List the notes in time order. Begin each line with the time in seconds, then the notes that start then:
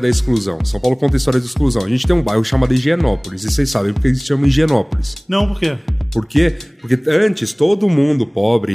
0.12 kick
0.36 open hi-hat
0.60 kick
0.73 open hi-hat
0.84 open hi-hat
1.08 kick
1.32 open hi-hat
1.56 kick
1.80 open hi-hat
2.04 kick
2.28 open hi-hat
2.52 kick
2.65 open hi-hat
2.76 open hi-hat
3.00 kick
3.24 open hi-hat
3.48 kick
3.72 open hi-hat
3.96 kick
4.20 open hi-hat
4.44 kick
4.57 open hi-hat
4.68 open hi-hat
4.92 kick
5.16 open hi-hat
5.40 kick
5.64 open hi-hat
5.88 kick
6.01 kick
6.12 open hi-hat
6.36 kick
6.49 open hi-hat
6.60 open hi-hat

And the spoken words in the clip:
da exclusão. São Paulo conta a história da exclusão. A gente tem um bairro chamado Higienópolis, e vocês sabem porque eles chamam Higienópolis. Não, por quê? Por quê? Porque antes todo mundo, pobre,